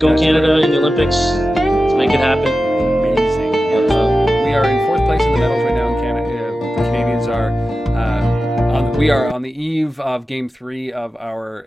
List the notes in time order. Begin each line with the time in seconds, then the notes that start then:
Already playing: C2 C3 D#3 A#3 D#4 G4 C5
0.10 C4
0.25 A#3
0.45 C4
0.61 A#3 F4
0.81 C4
0.96 F1 F2 A3 D#4 F4
1.01 C5
1.18 D#4
1.33 A3
1.53 G1 D#4 G4
1.70 A3
1.89 D#4
2.06 F1 A3 A4
2.26 D#4
2.43 F2 F4 C5
2.63 D#4
2.78 F1 A3
2.99 D#4
3.15 A3 A4
3.35 D#4
3.52 A3 A4
3.73 D#4
3.87 A#1 A#3 F4 G4 A5
3.91 D5
4.08 D4
4.24 A3 A4
4.44 A1 D4
4.61 A3 G4
4.81 D4
4.98 A#1
5.17 D4 A4
5.33 A#2 F4 A#4
5.53 D4
5.69 A#1
5.88 D4
6.25 D4
6.61 D4
6.76 A#1 A#3 F4 A5
6.80 D5
6.97 D4
7.33 A1 D4
7.69 D4
7.86 A#1
8.06 D4
8.21 A#2 F4
8.41 D4
8.56 A#1 A#3 F4 D5 A5
8.77 D4
8.93 A1 A3
9.14 D4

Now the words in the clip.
Go That's Canada in the Olympics. Let's make it Uh, happen. Amazing. Yes. Um, we are in fourth place in the medals right now in Canada. Uh, Canadians are uh, on. We are on the eve of Game Three of our.